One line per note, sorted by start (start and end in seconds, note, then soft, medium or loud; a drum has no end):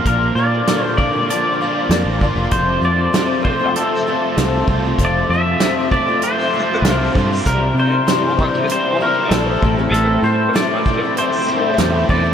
0.00 0.97 A#3 medium
0.00 0.37 D4 medium
0.00 1.61 F4 medium
0.05 0.30 A#1 medium
0.05 0.36 A#2 medium
0.05 0.36 F3 medium
0.05 0.36 A#3 medium
0.05 0.36 D4 medium
0.05 0.37 F4 medium
0.05 0.35 A#4 medium
0.05 kick medium
0.05 closed hi-hat soft
0.35 0.61 A#2 medium
0.35 0.67 F3 medium
0.35 0.68 A#3 medium
0.35 0.68 D4 medium
0.35 0.68 F4 medium
0.35 0.84 D5 loud
0.67 0.99 A#2 medium
0.67 2.21 D3 medium
0.67 0.97 F3 medium
0.67 0.97 A#3 medium
0.67 0.99 D4 medium
0.67 0.99 F4 medium
0.67 snare medium
0.67 closed hi-hat medium
0.84 0.96 C5 loud
0.97 1.13 F3 medium
0.97 1.13 A#3 medium
0.97 1.13 D4 medium
0.97 1.12 F4 medium
0.97 1.29 D5 medium
0.97 kick medium
1.13 1.29 A#3 soft
1.13 1.29 D4 soft
1.13 1.28 F4 soft
1.29 1.60 F3 medium
1.29 1.60 A#3 medium
1.29 1.61 D4 medium
1.29 1.61 F4 medium
1.29 2.18 D5 medium
1.29 closed hi-hat medium
1.61 1.91 F3 medium
1.61 1.91 A#3 medium
1.61 1.91 D4 medium
1.61 1.92 F4 medium
1.89 2.02 F2 medium
1.89 2.22 A#2 medium
1.89 2.19 F3 medium
1.89 2.22 A#3 medium
1.89 2.21 D4 medium
1.89 snare loud
1.89 closed hi-hat medium
1.94 2.22 F4 medium
2.05 2.19 A1 medium
2.20 2.35 G1 medium
2.20 2.36 F3 medium
2.20 2.37 A#3 medium
2.20 2.37 D4 medium
2.20 2.35 F4 medium
2.20 kick medium
2.36 2.50 F1 medium
2.36 2.53 A#3 soft
2.36 2.53 D4 soft
2.36 2.52 F4 medium
2.51 2.77 F1 medium
2.51 2.83 F2 medium
2.51 2.83 C3 medium
2.51 2.81 F3 medium
2.51 2.82 A3 medium
2.51 2.82 C4 medium
2.51 2.83 F4 medium
2.51 2.81 C5 medium
2.51 kick medium
2.51 closed hi-hat soft
2.81 3.07 F2 medium
2.81 3.13 F3 medium
2.81 3.13 A3 medium
2.81 3.13 C4 medium
2.81 3.13 F4 medium
2.81 3.44 D5 loud
3.13 3.44 F2 medium
3.13 3.44 C3 medium
3.13 3.42 F3 medium
3.13 3.41 A3 medium
3.13 3.43 C4 medium
3.13 3.43 F4 medium
3.13 snare loud
3.13 closed hi-hat medium
3.43 3.59 F3 medium
3.43 3.59 A3 medium
3.43 3.59 C4 medium
3.43 3.58 F4 medium
3.43 3.73 C5 medium
3.43 kick medium
3.59 3.73 F3 soft
3.59 3.75 A3 soft
3.59 3.75 C4 medium
3.59 3.75 F4 soft
3.75 4.06 F3 medium
3.75 4.06 A3 medium
3.75 4.07 C4 medium
3.75 4.07 F4 medium
3.75 4.64 A4 medium
3.75 closed hi-hat medium
4.07 4.37 F3 medium
4.07 4.37 A3 medium
4.07 4.37 C4 medium
4.07 4.38 F4 medium
4.37 4.62 C2 medium
4.37 4.68 F2 medium
4.37 4.68 C3 medium
4.37 4.66 F3 medium
4.37 4.67 A3 medium
4.37 4.67 C4 medium
4.37 4.68 F4 medium
4.37 snare loud
4.37 closed hi-hat medium
4.67 4.93 C2 medium
4.67 4.83 F3 medium
4.67 4.83 A3 medium
4.67 4.84 C4 medium
4.67 4.83 F4 medium
4.67 kick medium
4.84 5.00 F3 soft
4.84 5.00 A3 soft
4.84 5.00 C4 medium
4.84 4.99 F4 medium
4.98 5.23 F1 medium
4.98 5.30 F2 medium
4.98 5.30 C3 medium
4.98 5.31 F3 medium
4.98 5.31 A3 medium
4.98 5.31 C4 medium
4.98 5.31 F4 medium
4.98 kick medium
4.98 closed hi-hat medium
5.05 5.33 D5 medium
5.29 5.54 F2 medium
5.29 5.62 F3 medium
5.29 5.62 A3 medium
5.29 5.91 E5 medium
5.34 5.63 C4 medium
5.34 5.63 F4 medium
5.60 5.93 F2 medium
5.60 5.92 C3 medium
5.60 5.92 F3 medium
5.60 5.92 A3 medium
5.60 snare loud
5.60 closed hi-hat medium
5.64 5.92 C4 medium
5.64 5.93 F4 medium
5.91 6.08 F3 medium
5.91 6.08 A3 medium
5.91 6.07 C4 medium
5.91 6.06 F4 medium
5.91 6.23 D5 medium
5.91 kick medium
6.07 6.22 F3 soft
6.07 6.22 A3 soft
6.07 6.23 C4 soft
6.07 6.22 F4 soft
6.22 6.52 F3 medium
6.22 6.53 A3 medium
6.22 6.54 C4 medium
6.22 6.54 F4 medium
6.22 6.87 C5 medium
6.22 closed hi-hat medium
6.53 6.84 F3 medium
6.53 6.84 A3 medium
6.53 6.85 C4 medium
6.53 6.85 F4 medium
6.82 7.08 C2 medium
6.82 7.15 F2 medium
6.82 7.16 C3 medium
6.82 snare loud
6.82 closed hi-hat medium
6.86 7.16 F3 medium
6.86 7.16 A3 medium
6.86 7.16 C4 medium
6.86 7.16 F4 medium
6.86 7.12 A#4 medium
7.14 7.40 G2 medium
7.14 7.31 F3 medium
7.14 7.31 A3 medium
7.14 kick medium
7.19 7.30 C4 medium
7.19 7.30 F4 medium
7.31 7.46 F3 soft
7.31 7.45 A3 soft
7.31 7.44 C4 soft
7.31 7.46 F4 soft
7.45 7.71 C2 medium
7.45 7.76 C3 medium
7.45 7.76 G3 medium
7.45 7.77 C4 medium
7.45 7.77 E4 medium
7.45 7.77 G4 medium
7.45 7.75 A#4 medium
7.45 kick medium
7.45 closed hi-hat soft
7.74 8.00 C3 medium
7.74 8.07 G3 medium
7.79 8.06 C4 medium
7.79 8.08 E4 medium
7.79 8.08 G4 medium
7.79 8.67 C5 medium
8.07 8.38 C3 medium
8.07 9.63 E3 medium
8.07 8.37 G3 medium
8.07 8.38 C4 medium
8.07 8.39 E4 medium
8.07 8.39 G4 medium
8.07 snare loud
8.07 closed hi-hat medium
8.38 8.54 G3 medium
8.38 8.55 C4 medium
8.38 8.55 E4 medium
8.38 8.53 G4 medium
8.38 kick medium
8.54 8.69 C4 soft
8.54 8.69 E4 soft
8.54 8.70 G4 medium
8.68 8.97 G3 medium
8.68 8.99 C4 medium
8.68 8.99 E4 medium
8.68 9.00 G4 medium
8.68 8.99 C5 medium
8.68 closed hi-hat medium
8.99 9.30 G3 medium
8.99 9.30 C4 medium
8.99 9.31 E4 medium
8.99 9.32 G4 medium
8.99 9.33 A#4 medium
9.29 9.56 A#1 medium
9.29 9.62 C3 medium
9.29 9.62 G3 medium
9.29 9.62 C4 medium
9.29 9.62 E4 medium
9.29 9.63 G4 medium
9.29 9.73 A4 medium
9.29 snare loud
9.29 closed hi-hat medium
9.62 9.87 A1 medium
9.62 9.92 A2 medium
9.62 9.78 A3 medium
9.62 9.78 C4 medium
9.62 9.78 E4 medium
9.62 9.77 A4 medium
9.62 kick medium
9.79 9.93 A3 soft
9.79 9.94 C4 soft
9.79 9.94 E4 medium
9.79 9.93 A4 medium
9.91 10.17 A1 medium
9.91 10.24 A2 medium
9.91 10.25 E3 medium
9.91 10.22 A3 medium
9.91 10.22 C4 medium
9.91 10.21 A4 medium
9.91 closed hi-hat medium
9.95 10.24 E4 medium
9.95 10.24 A4 medium
10.22 10.48 A2 medium
10.22 10.54 A3 medium
10.22 10.55 C4 medium
10.22 10.53 E4 medium
10.22 10.55 A4 medium
10.22 10.56 C5 medium
10.53 10.85 A2 medium
10.53 10.85 E3 medium
10.53 10.85 A3 medium
10.53 10.85 C4 medium
10.53 10.85 E4 medium
10.53 10.86 A4 medium
10.53 11.13 D5 medium
10.53 snare loud
10.53 closed hi-hat medium
10.86 11.01 A3 medium
10.86 11.01 C4 medium
10.86 11.02 E4 medium
10.86 11.02 A4 medium
10.86 kick medium
11.04 11.17 A3 soft
11.04 11.17 C4 soft
11.04 11.18 E4 medium
11.04 11.18 A4 medium
11.17 11.48 A3 medium
11.17 11.48 C4 medium
11.17 11.49 E4 medium
11.17 11.49 A4 medium
11.17 12.06 C5 medium
11.17 closed hi-hat medium
11.50 11.79 A3 medium
11.50 11.80 C4 medium
11.50 11.80 E4 medium
11.50 11.80 A4 medium
11.78 12.03 E2 medium
11.78 12.10 A2 medium
11.78 12.10 E3 medium
11.78 12.08 A3 medium
11.78 12.08 C4 medium
11.78 12.09 E4 medium
11.78 12.10 A4 medium
11.78 snare loud
11.78 closed hi-hat medium
12.09 12.33 E2 medium
12.09 12.24 A3 medium
12.09 12.25 C4 medium
12.09 12.25 E4 medium
12.09 12.23 A4 medium
12.09 12.33 D5 medium
12.09 kick medium
12.24 12.33 A3 soft
12.24 12.33 C4 soft
12.24 12.33 E4 medium
12.24 12.33 A4 medium